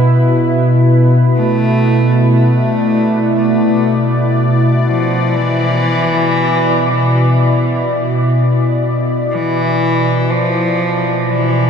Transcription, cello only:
1.36 2.32 A3 loud
2.35 3.31 A3 medium
3.35 4.31 A3 medium
4.87 5.37 F3 medium
5.36 8.31 E3 loud
9.32 10.31 E3 loud
10.30 11.31 F3 loud
11.29 11.70 E3 loud

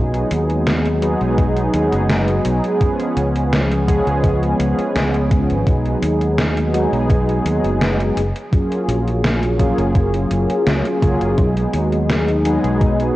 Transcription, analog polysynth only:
0.00 0.98 F#3 medium
0.00 0.98 G#3 medium
0.00 0.98 B3 medium
0.00 0.99 D#4 medium
0.00 0.99 G#4 medium
1.01 1.69 F#3 loud
1.01 1.70 G#3 medium
1.01 1.70 B3 medium
1.01 1.70 D#4 medium
1.01 1.70 G#4 loud
1.72 2.76 F#3 medium
1.72 2.77 G#3 medium
1.72 2.77 B3 medium
1.72 2.77 D#4 medium
1.72 2.78 G#4 medium
2.79 3.83 F3 medium
2.79 3.84 G#3 medium
2.79 3.84 B3 medium
2.79 3.84 C#4 medium
2.79 3.85 G#4 medium
3.87 4.55 F3 medium
3.87 4.55 G#3 medium
3.87 4.55 B3 medium
3.87 4.56 C#4 medium
3.87 4.56 G#4 loud
4.58 5.62 F3 medium
4.58 5.62 G#3 medium
4.58 5.63 B3 medium
4.58 5.63 C#4 medium
4.58 5.63 G#4 loud
5.65 6.69 F#3 medium
5.65 6.69 G#3 medium
5.65 6.70 B3 medium
5.65 6.70 D#4 medium
5.65 6.70 G#4 medium
6.73 7.41 F#3 medium
6.73 7.41 G#3 medium
6.73 7.41 B3 medium
6.73 7.41 D#4 medium
6.73 7.41 G#4 loud
7.44 8.14 F#3 medium
7.44 8.14 G#3 medium
7.44 8.15 B3 medium
7.44 8.15 D#4 medium
7.44 8.15 G#4 loud
8.51 9.55 F#3 medium
8.51 9.55 A#3 medium
8.51 9.55 C#4 medium
8.51 9.56 F4 medium
8.51 9.56 G#4 medium
9.59 10.26 F#3 medium
9.59 10.27 A#3 medium
9.59 10.27 C#4 medium
9.59 10.27 F4 medium
9.59 10.27 G#4 loud
11.02 11.34 F#3 loud
11.02 11.34 A#3 medium
11.02 11.34 C#4 medium
11.02 11.34 F4 medium
11.02 11.34 G#4 loud
11.37 12.40 F#3 medium
11.37 12.41 G#3 medium
11.37 12.41 B3 medium
11.37 12.42 D#4 medium
12.45 13.12 F#3 medium
12.45 13.12 G#3 medium
12.45 13.13 B3 medium
12.45 13.13 D#4 medium
12.45 13.13 G#4 loud

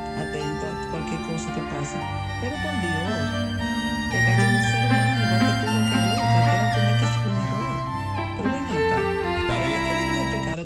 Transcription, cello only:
0.00 0.36 D2 medium
0.40 0.95 C#2 medium
0.94 1.47 D2 medium
1.48 2.02 D3 medium
2.01 2.53 G2 medium
2.54 3.09 F#2 medium
3.07 3.61 G2 medium
3.60 4.11 D2 medium
4.11 4.55 A#2 medium
4.63 5.06 A#2 medium
5.15 5.58 A2 medium
5.67 6.11 A2 loud
6.20 6.65 A#2 medium
6.75 7.22 A#2 medium
7.32 7.79 C3 medium
7.88 8.35 G2 medium
8.44 9.46 F2 medium
9.50 10.54 C2 medium

